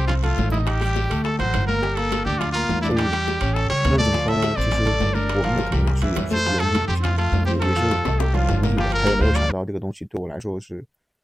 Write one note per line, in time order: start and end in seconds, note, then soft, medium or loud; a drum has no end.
0.00 0.35 C2 medium
0.00 0.18 C4 medium
0.00 0.18 C5 medium
0.00 0.18 C6 medium
0.07 0.14 F4 medium
0.07 high bongo medium
0.07 high conga soft
0.07 low conga medium
0.07 high timbale medium
0.07 long guiro medium
0.23 0.47 A3 medium
0.23 0.50 F4 medium
0.23 0.47 A4 medium
0.23 0.47 A5 medium
0.23 high bongo soft
0.23 high conga soft
0.23 low conga medium
0.23 high timbale medium
0.38 1.05 A1 loud
0.38 high bongo soft
0.38 low bongo medium
0.38 high conga medium
0.38 low timbale medium
0.38 short guiro medium
0.51 0.76 D#4 medium
0.51 0.58 E4 medium
0.51 0.76 D#5 medium
0.51 0.76 D#6 medium
0.51 high bongo soft
0.51 high conga medium
0.51 short guiro medium
0.66 1.21 G4 loud
0.66 high bongo medium
0.66 high conga soft
0.66 high timbale medium
0.66 long guiro medium
0.81 1.05 G3 medium
0.81 1.05 G4 medium
0.81 1.05 G5 medium
0.81 high bongo soft
0.81 high conga soft
0.81 high timbale medium
0.96 high bongo medium
0.96 high conga medium
0.96 low timbale medium
0.96 short guiro medium
1.10 1.37 D2 medium
1.10 1.34 A3 medium
1.10 1.34 A4 medium
1.10 1.34 A5 medium
1.10 high conga soft
1.10 high timbale medium
1.10 short guiro medium
1.24 1.38 A4 medium
1.24 high bongo medium
1.24 high conga soft
1.24 long guiro medium
1.39 1.53 A1 medium
1.39 1.63 F#3 medium
1.39 1.63 F#4 medium
1.39 1.66 C5 loud
1.39 1.63 F#5 medium
1.39 high bongo soft
1.39 high conga soft
1.39 high timbale medium
1.54 2.21 G1 medium
1.54 high bongo soft
1.54 low bongo medium
1.54 high conga soft
1.54 high timbale medium
1.54 low timbale medium
1.54 short guiro medium
1.67 1.80 A#3 medium
1.67 1.97 A#4 loud
1.67 1.80 A#4 medium
1.67 1.80 A#5 medium
1.67 high bongo soft
1.67 high conga medium
1.67 short guiro medium
1.82 1.94 G3 medium
1.82 1.95 G4 medium
1.82 1.95 G5 medium
1.82 high bongo medium
1.82 long guiro medium
1.95 2.21 A#3 medium
1.95 2.24 A4 loud
1.95 2.21 A#4 medium
1.95 2.21 A#5 medium
1.95 high bongo soft
1.95 high conga soft
1.95 high timbale medium
2.12 high bongo medium
2.12 high conga medium
2.12 high timbale medium
2.12 low timbale medium
2.12 short guiro medium
2.25 2.66 D2 medium
2.25 2.50 D4 medium
2.25 2.40 G4 medium
2.25 2.50 D5 medium
2.25 2.50 D6 medium
2.25 high conga soft
2.25 short guiro medium
2.39 2.51 F4 medium
2.39 high bongo medium
2.39 high conga soft
2.39 low conga medium
2.39 high timbale medium
2.39 long guiro medium
2.52 2.79 A#3 medium
2.52 2.80 F4 medium
2.52 2.79 A#4 medium
2.52 2.79 A#5 medium
2.52 high bongo soft
2.52 high conga soft
2.52 high timbale medium
2.69 3.36 E2 medium
2.69 high bongo soft
2.69 low bongo medium
2.69 high conga medium
2.69 low timbale medium
2.69 short guiro medium
2.82 3.07 D4 medium
2.82 2.89 E4 medium
2.82 3.08 D5 medium
2.82 3.08 D6 medium
2.82 high bongo soft
2.82 high conga medium
2.82 short guiro medium
2.96 3.56 G4 loud
2.96 high bongo medium
2.96 high conga soft
2.96 high timbale medium
2.96 long guiro medium
3.12 3.36 G3 medium
3.12 3.36 G4 medium
3.12 3.37 G5 medium
3.12 high bongo soft
3.12 high conga soft
3.12 high timbale medium
3.27 high bongo medium
3.27 high conga medium
3.27 low timbale medium
3.27 short guiro medium
3.41 3.69 A1 medium
3.41 3.66 C#4 medium
3.41 3.66 C#5 medium
3.41 3.66 C#6 medium
3.41 high conga soft
3.41 high timbale medium
3.41 short guiro medium
3.54 3.69 A4 loud
3.54 high bongo medium
3.54 high conga soft
3.54 long guiro medium
3.70 3.84 C#2 medium
3.70 3.94 G3 medium
3.70 3.94 G4 medium
3.70 3.97 C#5 loud
3.70 3.94 G5 medium
3.70 high bongo soft
3.70 high conga soft
3.70 high timbale medium
3.85 4.52 D2 medium
3.85 high bongo soft
3.85 low bongo medium
3.85 high conga soft
3.85 high timbale medium
3.85 low timbale medium
3.85 short guiro medium
3.98 4.11 A3 medium
3.98 4.11 A4 medium
3.98 4.30 D5 loud
3.98 4.12 A5 medium
3.98 high bongo soft
3.98 high conga medium
3.98 short guiro medium
4.12 4.25 F3 medium
4.12 4.25 F4 medium
4.12 4.25 F5 medium
4.12 high bongo medium
4.12 high conga soft
4.12 long guiro medium
4.28 4.52 A3 medium
4.28 4.52 A4 medium
4.28 4.58 E5 loud
4.28 4.52 A5 medium
4.28 high bongo soft
4.28 high conga soft
4.28 high timbale medium
4.42 high bongo medium
4.42 high conga medium
4.42 high timbale loud
4.42 low timbale medium
4.42 short guiro medium
4.56 4.98 A1 loud
4.56 4.81 C4 medium
4.56 4.81 C5 medium
4.56 5.16 D5 loud
4.56 4.81 C6 medium
4.56 high conga soft
4.56 short guiro medium
4.71 high bongo medium
4.71 high conga soft
4.71 low conga medium
4.71 high timbale medium
4.71 long guiro medium
4.86 5.10 A3 medium
4.86 5.10 A4 medium
4.86 5.10 A5 medium
4.86 high bongo soft
4.86 high conga soft
4.86 low conga medium
4.86 high timbale medium
5.00 5.68 G1 medium
5.00 high bongo soft
5.00 low bongo medium
5.00 high conga medium
5.00 low timbale medium
5.00 short guiro medium
5.14 5.39 D4 medium
5.14 6.02 A#4 medium
5.14 5.39 D5 medium
5.14 5.39 D6 medium
5.14 high bongo soft
5.14 high conga medium
5.14 short guiro medium
5.29 high bongo medium
5.29 high conga soft
5.29 high timbale medium
5.29 long guiro medium
5.44 5.68 F3 medium
5.44 5.68 F4 medium
5.44 5.68 F5 medium
5.44 high bongo soft
5.44 high conga soft
5.44 high timbale medium
5.58 high bongo medium
5.58 high conga medium
5.58 low timbale medium
5.58 short guiro medium
5.72 6.00 C2 loud
5.72 5.97 G3 medium
5.72 5.97 G4 medium
5.72 5.97 G5 medium
5.72 high conga soft
5.72 high timbale medium
5.72 short guiro medium
5.87 high bongo medium
5.87 high conga soft
5.87 long guiro medium
6.02 6.16 E2 medium
6.02 6.26 E3 medium
6.02 6.26 E4 medium
6.02 6.26 E5 medium
6.02 high bongo soft
6.02 high conga soft
6.02 high timbale medium
6.16 6.84 F2 medium
6.16 high bongo soft
6.16 low bongo medium
6.16 high conga soft
6.16 high timbale medium
6.16 low timbale medium
6.16 short guiro medium
6.30 6.43 A3 medium
6.30 6.43 A4 medium
6.30 6.61 C5 loud
6.30 6.43 A5 medium
6.30 high bongo soft
6.30 high conga medium
6.30 short guiro medium
6.45 6.58 F3 medium
6.45 6.58 F4 medium
6.45 6.58 F5 medium
6.45 high bongo medium
6.45 high conga soft
6.45 long guiro medium
6.59 6.84 A3 medium
6.59 6.87 A4 loud
6.59 6.84 A4 medium
6.59 6.84 A5 medium
6.59 high bongo soft
6.59 high conga soft
6.59 high timbale medium
6.75 high bongo medium
6.75 high conga medium
6.75 high timbale medium
6.75 low timbale medium
6.75 short guiro medium
6.88 7.29 F2 medium
6.88 7.13 C4 medium
6.88 6.95 G4 medium
6.88 7.13 C5 medium
6.88 7.13 C6 medium
6.88 high conga soft
6.88 short guiro medium
7.02 7.16 F4 medium
7.02 high bongo medium
7.02 high conga soft
7.02 low conga medium
7.02 high timbale medium
7.02 long guiro medium
7.17 7.42 A3 medium
7.17 7.45 F4 medium
7.17 7.42 A4 medium
7.17 7.42 A5 medium
7.17 high bongo soft
7.17 high conga soft
7.17 high timbale medium
7.32 7.99 F2 loud
7.32 high bongo soft
7.32 low bongo medium
7.32 high conga medium
7.32 low timbale medium
7.32 short guiro medium
7.46 7.71 C4 medium
7.46 7.53 G4 medium
7.46 7.71 C5 medium
7.46 7.71 C6 medium
7.46 high bongo soft
7.46 high conga medium
7.46 short guiro medium
7.61 8.21 A4 loud
7.61 high bongo medium
7.61 high conga soft
7.61 high timbale medium
7.61 long guiro medium
7.76 8.00 F3 medium
7.76 8.00 F4 medium
7.76 8.00 F5 medium
7.76 high bongo soft
7.76 high conga soft
7.76 high timbale medium
7.91 high bongo medium
7.91 high conga medium
7.91 low timbale medium
7.91 short guiro medium
8.04 8.46 C2 medium
8.04 8.29 A3 medium
8.04 8.29 A4 medium
8.04 8.29 A5 medium
8.04 high bongo loud
8.04 high conga soft
8.04 high timbale medium
8.04 short guiro medium
8.19 8.36 G4 medium
8.19 high bongo loud
8.19 high conga soft
8.19 high timbale medium
8.19 long guiro medium
8.34 8.58 F3 medium
8.34 8.58 F4 medium
8.34 8.63 F4 medium
8.34 8.58 F5 medium
8.34 low bongo medium
8.34 high conga soft
8.34 low timbale loud
8.49 9.16 G1 medium
8.49 low bongo medium
8.49 high conga soft
8.49 low timbale medium
8.49 short guiro medium
8.63 8.75 A#3 medium
8.63 8.75 A#4 medium
8.63 8.75 A#5 medium
8.63 low bongo medium
8.63 high conga medium
8.63 low timbale medium
8.63 short guiro medium
8.77 9.01 F3 medium
8.77 9.01 F4 medium
8.77 8.92 G4 loud
8.77 9.02 F5 medium
8.77 high bongo medium
8.77 high conga soft
8.77 long guiro medium
8.92 9.23 A#4 loud
8.92 high bongo soft
8.92 high conga soft
8.92 high timbale medium
9.06 9.18 A#3 medium
9.06 9.18 A#4 medium
9.06 9.19 A#5 medium
9.06 high bongo medium
9.06 high conga medium
9.06 high timbale loud
9.06 low timbale medium
9.06 short guiro medium
9.20 9.52 D2 loud
9.20 9.45 F4 medium
9.20 9.37 C5 loud
9.20 9.45 F5 medium
9.20 9.45 F6 medium
9.20 high bongo soft
9.20 short guiro medium
9.35 9.52 D5 loud
9.35 high bongo medium
9.35 high conga soft
9.35 low conga medium
9.35 high timbale medium
9.35 long guiro medium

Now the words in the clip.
啊，对，所以无论怎么说呢，其实我妹妹可能也是有心有意无无也也是无意的，他也没有想到这个东西对我来说是